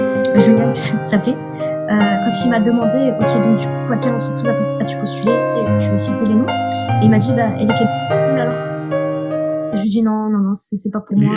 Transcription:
0, 0, Header, 1, 4, 480
1, 0, Start_track
1, 0, Tempo, 811908
1, 461, Time_signature, 6, 3, 24, 8
1, 5822, End_track
2, 0, Start_track
2, 0, Title_t, "Upright piano"
2, 0, Program_c, 0, 0
2, 0, Note_on_c, 0, 72, 76
2, 220, Note_on_c, 0, 70, 79
2, 230, Note_on_c, 0, 67, 55
2, 235, Note_off_c, 0, 72, 0
2, 922, Note_off_c, 0, 67, 0
2, 944, Note_on_c, 0, 75, 61
2, 962, Note_off_c, 0, 70, 0
2, 1184, Note_on_c, 0, 77, 75
2, 1189, Note_off_c, 0, 75, 0
2, 1665, Note_on_c, 0, 75, 67
2, 1677, Note_off_c, 0, 77, 0
2, 1886, Note_off_c, 0, 75, 0
2, 1905, Note_on_c, 0, 73, 75
2, 1914, Note_on_c, 0, 65, 53
2, 2378, Note_on_c, 0, 72, 64
2, 2397, Note_off_c, 0, 73, 0
2, 2602, Note_off_c, 0, 72, 0
2, 2603, Note_off_c, 0, 65, 0
2, 2628, Note_on_c, 0, 73, 71
2, 3081, Note_off_c, 0, 73, 0
2, 3114, Note_on_c, 0, 72, 94
2, 3127, Note_on_c, 0, 63, 58
2, 3810, Note_off_c, 0, 63, 0
2, 3830, Note_on_c, 0, 77, 76
2, 3848, Note_off_c, 0, 72, 0
2, 4049, Note_off_c, 0, 77, 0
2, 4070, Note_on_c, 0, 79, 87
2, 4549, Note_on_c, 0, 77, 78
2, 4560, Note_off_c, 0, 79, 0
2, 4790, Note_on_c, 0, 75, 75
2, 4791, Note_off_c, 0, 77, 0
2, 4797, Note_on_c, 0, 67, 62
2, 5242, Note_off_c, 0, 75, 0
2, 5269, Note_on_c, 0, 73, 70
2, 5485, Note_off_c, 0, 67, 0
2, 5502, Note_on_c, 0, 75, 63
2, 5512, Note_off_c, 0, 73, 0
2, 5822, Note_off_c, 0, 75, 0
2, 5822, End_track
3, 0, Start_track
3, 0, Title_t, "Steel-string acoustic guitar"
3, 0, Program_c, 1, 25
3, 0, Note_on_c, 1, 44, 74
3, 0, Note_on_c, 1, 60, 59
3, 0, Note_on_c, 1, 67, 58
3, 0, Note_on_c, 1, 72, 61
3, 90, Note_on_c, 1, 56, 62
3, 170, Note_off_c, 1, 44, 0
3, 217, Note_on_c, 1, 48, 63
3, 336, Note_on_c, 1, 49, 64
3, 339, Note_off_c, 1, 48, 0
3, 431, Note_off_c, 1, 60, 0
3, 431, Note_off_c, 1, 67, 0
3, 431, Note_off_c, 1, 72, 0
3, 450, Note_off_c, 1, 49, 0
3, 452, Note_on_c, 1, 51, 58
3, 455, Note_off_c, 1, 56, 0
3, 456, Note_on_c, 1, 67, 51
3, 701, Note_on_c, 1, 63, 44
3, 1176, Note_on_c, 1, 55, 52
3, 1416, Note_off_c, 1, 51, 0
3, 1418, Note_off_c, 1, 55, 0
3, 1420, Note_on_c, 1, 53, 54
3, 1658, Note_off_c, 1, 53, 0
3, 1661, Note_on_c, 1, 51, 54
3, 1869, Note_off_c, 1, 67, 0
3, 1892, Note_off_c, 1, 51, 0
3, 1895, Note_on_c, 1, 49, 63
3, 1899, Note_on_c, 1, 68, 58
3, 1912, Note_off_c, 1, 63, 0
3, 2146, Note_on_c, 1, 63, 50
3, 2863, Note_on_c, 1, 65, 51
3, 3313, Note_off_c, 1, 65, 0
3, 3337, Note_off_c, 1, 49, 0
3, 3345, Note_on_c, 1, 44, 68
3, 3350, Note_off_c, 1, 63, 0
3, 3350, Note_on_c, 1, 63, 55
3, 3590, Note_on_c, 1, 60, 47
3, 4063, Note_off_c, 1, 44, 0
3, 4068, Note_on_c, 1, 46, 60
3, 4302, Note_off_c, 1, 46, 0
3, 4304, Note_on_c, 1, 48, 55
3, 4542, Note_off_c, 1, 48, 0
3, 4544, Note_on_c, 1, 49, 56
3, 4756, Note_off_c, 1, 60, 0
3, 4780, Note_off_c, 1, 68, 0
3, 4782, Note_off_c, 1, 49, 0
3, 4786, Note_on_c, 1, 51, 66
3, 4790, Note_on_c, 1, 70, 57
3, 5019, Note_off_c, 1, 63, 0
3, 5026, Note_on_c, 1, 63, 50
3, 5749, Note_on_c, 1, 67, 49
3, 5822, Note_off_c, 1, 51, 0
3, 5822, Note_off_c, 1, 63, 0
3, 5822, Note_off_c, 1, 67, 0
3, 5822, Note_off_c, 1, 70, 0
3, 5822, End_track
4, 0, Start_track
4, 0, Title_t, "Viola"
4, 0, Program_c, 2, 41
4, 0, Note_on_c, 2, 56, 91
4, 217, Note_off_c, 2, 56, 0
4, 5822, End_track
0, 0, End_of_file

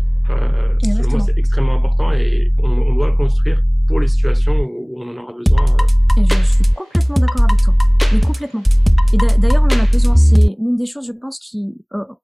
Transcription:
0, 0, Header, 1, 3, 480
1, 0, Start_track
1, 0, Tempo, 425532
1, 399, Time_signature, 4, 2, 24, 8
1, 11823, End_track
2, 0, Start_track
2, 0, Title_t, "Sub bass"
2, 0, Program_c, 0, 38
2, 0, Note_on_c, 0, 28, 86
2, 5200, Note_off_c, 0, 28, 0
2, 6159, Note_on_c, 0, 28, 99
2, 6862, Note_off_c, 0, 28, 0
2, 6879, Note_on_c, 0, 28, 91
2, 7582, Note_off_c, 0, 28, 0
2, 8319, Note_on_c, 0, 28, 102
2, 9262, Note_off_c, 0, 28, 0
2, 9759, Note_on_c, 0, 28, 95
2, 9982, Note_off_c, 0, 28, 0
2, 9998, Note_on_c, 0, 28, 100
2, 10702, Note_off_c, 0, 28, 0
2, 10719, Note_on_c, 0, 28, 92
2, 11422, Note_off_c, 0, 28, 0
2, 11438, Note_on_c, 0, 38, 96
2, 11823, Note_off_c, 0, 38, 0
2, 11823, End_track
3, 0, Start_track
3, 0, Title_t, "Drums"
3, 6159, Note_on_c, 9, 36, 122
3, 6159, Note_on_c, 9, 42, 83
3, 6272, Note_off_c, 9, 36, 0
3, 6272, Note_off_c, 9, 42, 0
3, 6291, Note_on_c, 9, 77, 80
3, 6398, Note_on_c, 9, 42, 57
3, 6404, Note_off_c, 9, 77, 0
3, 6511, Note_off_c, 9, 42, 0
3, 6532, Note_on_c, 9, 42, 40
3, 6532, Note_on_c, 9, 77, 83
3, 6638, Note_off_c, 9, 42, 0
3, 6638, Note_on_c, 9, 42, 80
3, 6644, Note_off_c, 9, 77, 0
3, 6751, Note_off_c, 9, 42, 0
3, 6878, Note_on_c, 9, 42, 58
3, 6878, Note_on_c, 9, 77, 56
3, 6991, Note_off_c, 9, 42, 0
3, 6991, Note_off_c, 9, 77, 0
3, 7119, Note_on_c, 9, 38, 126
3, 7119, Note_on_c, 9, 39, 94
3, 7119, Note_on_c, 9, 42, 87
3, 7232, Note_off_c, 9, 38, 0
3, 7232, Note_off_c, 9, 39, 0
3, 7232, Note_off_c, 9, 42, 0
3, 7359, Note_on_c, 9, 42, 55
3, 7472, Note_off_c, 9, 42, 0
3, 7490, Note_on_c, 9, 42, 83
3, 7603, Note_off_c, 9, 42, 0
3, 7838, Note_on_c, 9, 42, 54
3, 7839, Note_on_c, 9, 36, 105
3, 7905, Note_off_c, 9, 42, 0
3, 7905, Note_on_c, 9, 42, 68
3, 7952, Note_off_c, 9, 36, 0
3, 8018, Note_off_c, 9, 42, 0
3, 8078, Note_on_c, 9, 42, 79
3, 8079, Note_on_c, 9, 36, 127
3, 8191, Note_off_c, 9, 42, 0
3, 8192, Note_off_c, 9, 36, 0
3, 8212, Note_on_c, 9, 77, 77
3, 8319, Note_on_c, 9, 42, 54
3, 8325, Note_off_c, 9, 77, 0
3, 8431, Note_off_c, 9, 42, 0
3, 8452, Note_on_c, 9, 42, 39
3, 8452, Note_on_c, 9, 77, 84
3, 8559, Note_off_c, 9, 42, 0
3, 8559, Note_on_c, 9, 42, 78
3, 8565, Note_off_c, 9, 77, 0
3, 8672, Note_off_c, 9, 42, 0
3, 8801, Note_on_c, 9, 42, 54
3, 8801, Note_on_c, 9, 77, 51
3, 8913, Note_off_c, 9, 42, 0
3, 8913, Note_off_c, 9, 77, 0
3, 9040, Note_on_c, 9, 38, 127
3, 9040, Note_on_c, 9, 39, 99
3, 9040, Note_on_c, 9, 42, 81
3, 9152, Note_off_c, 9, 38, 0
3, 9152, Note_off_c, 9, 39, 0
3, 9152, Note_off_c, 9, 42, 0
3, 9279, Note_on_c, 9, 36, 67
3, 9281, Note_on_c, 9, 42, 53
3, 9392, Note_off_c, 9, 36, 0
3, 9394, Note_off_c, 9, 42, 0
3, 9412, Note_on_c, 9, 42, 79
3, 9524, Note_off_c, 9, 42, 0
3, 9758, Note_on_c, 9, 42, 52
3, 9825, Note_off_c, 9, 42, 0
3, 9825, Note_on_c, 9, 42, 67
3, 9938, Note_off_c, 9, 42, 0
3, 9999, Note_on_c, 9, 36, 127
3, 10000, Note_on_c, 9, 42, 81
3, 10112, Note_off_c, 9, 36, 0
3, 10112, Note_off_c, 9, 42, 0
3, 10132, Note_on_c, 9, 77, 77
3, 10240, Note_on_c, 9, 42, 52
3, 10245, Note_off_c, 9, 77, 0
3, 10352, Note_off_c, 9, 42, 0
3, 10373, Note_on_c, 9, 42, 38
3, 10373, Note_on_c, 9, 77, 79
3, 10479, Note_off_c, 9, 42, 0
3, 10479, Note_on_c, 9, 42, 78
3, 10486, Note_off_c, 9, 77, 0
3, 10592, Note_off_c, 9, 42, 0
3, 10719, Note_on_c, 9, 42, 54
3, 10719, Note_on_c, 9, 77, 51
3, 10832, Note_off_c, 9, 42, 0
3, 10832, Note_off_c, 9, 77, 0
3, 10958, Note_on_c, 9, 38, 127
3, 10958, Note_on_c, 9, 39, 95
3, 10958, Note_on_c, 9, 42, 82
3, 11071, Note_off_c, 9, 38, 0
3, 11071, Note_off_c, 9, 39, 0
3, 11071, Note_off_c, 9, 42, 0
3, 11200, Note_on_c, 9, 42, 53
3, 11313, Note_off_c, 9, 42, 0
3, 11332, Note_on_c, 9, 42, 76
3, 11444, Note_off_c, 9, 42, 0
3, 11679, Note_on_c, 9, 36, 113
3, 11680, Note_on_c, 9, 42, 49
3, 11745, Note_off_c, 9, 42, 0
3, 11745, Note_on_c, 9, 42, 64
3, 11791, Note_off_c, 9, 36, 0
3, 11823, Note_off_c, 9, 42, 0
3, 11823, End_track
0, 0, End_of_file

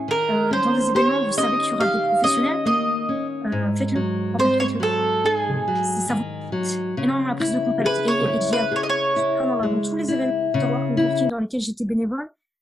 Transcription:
0, 0, Header, 1, 3, 480
1, 0, Start_track
1, 0, Key_signature, 4, "minor"
1, 0, Tempo, 859599
1, 47, Time_signature, 4, 2, 24, 8
1, 3887, Tempo, 891530
1, 6221, End_track
2, 0, Start_track
2, 0, Title_t, "Mandolin"
2, 0, Program_c, 0, 25
2, 60, Note_on_c, 0, 70, 78
2, 281, Note_off_c, 0, 70, 0
2, 295, Note_on_c, 0, 72, 74
2, 515, Note_off_c, 0, 72, 0
2, 535, Note_on_c, 0, 73, 73
2, 767, Note_off_c, 0, 73, 0
2, 769, Note_on_c, 0, 75, 79
2, 1008, Note_on_c, 0, 77, 76
2, 1016, Note_off_c, 0, 75, 0
2, 1232, Note_off_c, 0, 77, 0
2, 1250, Note_on_c, 0, 75, 86
2, 1482, Note_off_c, 0, 75, 0
2, 1488, Note_on_c, 0, 75, 76
2, 1824, Note_off_c, 0, 75, 0
2, 2454, Note_on_c, 0, 72, 83
2, 2561, Note_off_c, 0, 72, 0
2, 2568, Note_on_c, 0, 73, 79
2, 2600, Note_off_c, 0, 73, 0
2, 2696, Note_on_c, 0, 69, 75
2, 2935, Note_on_c, 0, 68, 68
2, 2938, Note_off_c, 0, 69, 0
2, 3629, Note_off_c, 0, 68, 0
2, 4370, Note_on_c, 0, 71, 79
2, 4485, Note_off_c, 0, 71, 0
2, 4488, Note_on_c, 0, 73, 75
2, 4728, Note_off_c, 0, 73, 0
2, 4730, Note_on_c, 0, 71, 78
2, 4846, Note_off_c, 0, 71, 0
2, 4855, Note_on_c, 0, 73, 66
2, 4881, Note_off_c, 0, 73, 0
2, 4895, Note_on_c, 0, 75, 57
2, 4922, Note_off_c, 0, 75, 0
2, 4928, Note_on_c, 0, 73, 74
2, 5308, Note_off_c, 0, 73, 0
2, 6221, End_track
3, 0, Start_track
3, 0, Title_t, "Nylon-string guitar"
3, 0, Program_c, 1, 24
3, 45, Note_on_c, 1, 51, 55
3, 284, Note_on_c, 1, 61, 47
3, 519, Note_off_c, 1, 61, 0
3, 530, Note_on_c, 1, 67, 42
3, 760, Note_off_c, 1, 67, 0
3, 768, Note_on_c, 1, 61, 40
3, 1001, Note_off_c, 1, 61, 0
3, 1007, Note_on_c, 1, 67, 51
3, 1241, Note_off_c, 1, 67, 0
3, 1247, Note_on_c, 1, 61, 47
3, 1479, Note_off_c, 1, 61, 0
3, 1482, Note_on_c, 1, 58, 47
3, 1716, Note_off_c, 1, 58, 0
3, 1725, Note_on_c, 1, 61, 45
3, 1942, Note_off_c, 1, 51, 0
3, 1958, Note_off_c, 1, 61, 0
3, 1967, Note_on_c, 1, 44, 53
3, 2209, Note_on_c, 1, 54, 45
3, 2439, Note_off_c, 1, 54, 0
3, 2449, Note_on_c, 1, 60, 45
3, 2680, Note_off_c, 1, 60, 0
3, 2680, Note_on_c, 1, 54, 39
3, 2916, Note_off_c, 1, 54, 0
3, 2928, Note_on_c, 1, 63, 47
3, 3160, Note_off_c, 1, 63, 0
3, 3170, Note_on_c, 1, 54, 47
3, 3398, Note_off_c, 1, 54, 0
3, 3400, Note_on_c, 1, 51, 50
3, 3636, Note_off_c, 1, 51, 0
3, 3642, Note_on_c, 1, 54, 46
3, 3865, Note_off_c, 1, 44, 0
3, 3877, Note_off_c, 1, 54, 0
3, 3893, Note_on_c, 1, 49, 51
3, 4123, Note_on_c, 1, 64, 46
3, 4351, Note_off_c, 1, 64, 0
3, 4365, Note_on_c, 1, 68, 42
3, 4592, Note_off_c, 1, 68, 0
3, 4594, Note_on_c, 1, 64, 39
3, 4827, Note_off_c, 1, 64, 0
3, 4831, Note_on_c, 1, 68, 47
3, 5068, Note_off_c, 1, 68, 0
3, 5072, Note_on_c, 1, 64, 48
3, 5312, Note_off_c, 1, 64, 0
3, 5324, Note_on_c, 1, 56, 43
3, 5560, Note_off_c, 1, 56, 0
3, 5568, Note_on_c, 1, 64, 44
3, 5790, Note_off_c, 1, 49, 0
3, 5802, Note_off_c, 1, 64, 0
3, 5815, Note_on_c, 1, 49, 65
3, 6046, Note_on_c, 1, 64, 53
3, 6221, Note_off_c, 1, 49, 0
3, 6221, Note_off_c, 1, 64, 0
3, 6221, End_track
0, 0, End_of_file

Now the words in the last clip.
euh, dans des événements où vous savez qu'il y aura des professionnels, euh, faites-le en fait, faites-le. Mmh. Ça vous énormément la prise de contact et, ouais. et j'y subhanallah dans tous les événements Afterwork Networking dans lesquels j'étais bénévole,